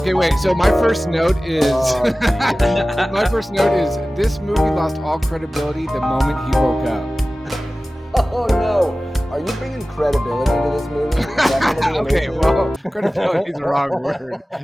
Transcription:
Already playing: A#2 F4 G#4 A#4 B4 D5
0.00 C#2
0.15 G#5
0.31 D2 B5, kick, closed hi-hat
0.49 A#5
0.62 D#2 D#3 F4 G4 A#4 C#5 D#5, kick, closed hi-hat
0.96 closed hi-hat
1.28 kick, closed hi-hat
1.61 C2, snare, closed hi-hat
1.93 G#1 D#5, closed hi-hat
2.27 A1 F5, kick, closed hi-hat
2.43 A#5
2.58 A#1 A#2 D3 F3 A#3 D4 F4 A#4 D5 F5, kick, closed hi-hat
2.93 closed hi-hat
3.25 kick, closed hi-hat
3.57 D2 G#3 D4 F4 G#4 A#4 C#5 F5, cross-stick, clap, closed hi-hat
3.66 D5
3.90 C#2, closed hi-hat
4.24 D2, kick, closed hi-hat
4.54 D#2 D#3 G3 D#4 G4 A#4 D#5, kick, closed hi-hat
4.58 G5
4.89 closed hi-hat
5.23 kick, closed hi-hat
5.54 C2, cross-stick, clap, closed hi-hat
5.86 A#1 D#5 C6, closed hi-hat
6.03 G5 D#6
6.20 B1 A#5 F6, kick, closed hi-hat
6.36 D#6
6.51 C2 C3 C4 D#4 G4 C5 D#5, kick, closed hi-hat
6.55 G5
6.86 closed hi-hat
7.19 kick, closed hi-hat
7.51 A1, cross-stick, clap, closed hi-hat
7.84 D#1, closed hi-hat
8.16 E1, kick, closed hi-hat
8.48 F1 F3 A3 C4 F4 A4 C5, kick, closed hi-hat
8.52 F5
8.82 closed hi-hat
9.15 kick, closed hi-hat
9.48 A1, cross-stick, clap, closed hi-hat
9.81 G#1, closed hi-hat
9.98 D6
10.13 A1 C6, kick, closed hi-hat
10.31 A5
10.45 A#1 A#2 A#3 D4 F4 A#4 C5, kick, closed hi-hat
10.49 F5
10.55 D5
10.78 closed hi-hat
11.12 kick, closed hi-hat
11.44 G1, snare, clap, closed hi-hat
11.77 A#1, closed hi-hat
12.10 B1, kick, closed hi-hat
12.41 C2 C3 G3 C4 E4 G4 A#4 C5 E5, kick, closed hi-hat

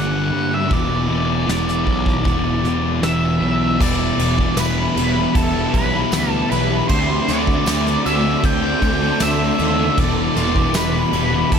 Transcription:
Already playing: G1 G2 D3 G3 A#3 D4 G4 F#5
0.31 G2 G3
0.35 D3
0.55 E5
0.69 E1 E2 B2 E3 B3 E4 G4, kick, open hi-hat
0.73 E3 D5
1.07 E1 B2 E3
1.47 E1 E2 B2 E3 B3 E4 G4, snare, open hi-hat
1.69 snare
1.86 B1 B2 E3, kick
2.06 kick
2.24 E1 E2 B2 E3 B3 E4 G4, kick, open hi-hat
2.63 E1 B2 E3 B3 E4 G4, snare
3.02 E1 E2 B2 E3 B3 E4 G4 E5, snare, open hi-hat
3.41 B1 B2 E3
3.79 E1 E2 B2 E3 G3 B3 E4 G4 D5 E5 B5 D6, kick, crash
3.99 G3 B3 E4
4.18 E1 E2 B2 E3 G3 B3 E4, ride
4.38 B2 E3 G3 B3 E4, kick
4.57 E1 E2 B2 E3 G3 B3 E4 B4, snare, ride, tambourine
4.95 E1 E2 B2 E3 G3 B3 E4, ride
5.00 E3
5.15 B2 E3
5.35 E1 A4, kick, ride
5.53 E3 G3 B3 E4
5.59 B2
5.72 B1 E2 B2 E3 G3 B3 E4 B4, kick, ride
5.77 E3
5.92 E3 G3 B3 E4
5.98 B2
6.11 D2 E2 B2 E3 G3 B3 E4, snare, ride, tambourine
6.16 E3
6.32 A4
6.50 B1 E2 B2 E3 G3 B3 E4 B4, ride
6.70 G3 B3 E4
6.88 D2 D3 A3 C4 F#4 A4 C5 A5 C6, kick, ride
6.92 A3 D4
7.08 A3 C4 F#4
7.28 D2 D3 A3 C4 F#4 D5, snare, ride
7.32 D4
7.47 A3 C4 D4 F#4, kick
7.65 D2 D3 A3 C4 D4 F#4, snare, ride, tambourine
7.87 snare
8.04 D2 D3 A3 C4 D4 F#4 E5, ride
8.24 A3 D4
8.44 D2 G5, kick, ride
8.62 A3 C4 D4 F#4
8.81 D2 D3 A3 C4 D4 F#4, kick, ride
9.01 A3 C4 D4 F#4
9.19 D2 D3 A3 C4 D4 F#4 E5, snare, ride, tambourine
9.58 D#2 D3 A3 C4 D4 F#4, ride
9.78 A3 C4 F#4
9.96 E1 E2 B2 E3 G3 B3 E4 G4 E5 B5, kick, ride
10.00 D5
10.16 G3 B3 E4
10.34 E1 E2 B2 E3 G3 B3 E4, snare, ride
10.54 E3 G3 B3 E4, kick
10.58 B2
10.73 E1 E2 B2 E3 G3 B3 E4 B4, snare, ride, tambourine
11.12 E1 E2 B2 E3 G3 B3 E4, ride
11.17 E3
11.31 B2 E3
11.52 E1 A4, kick, ride

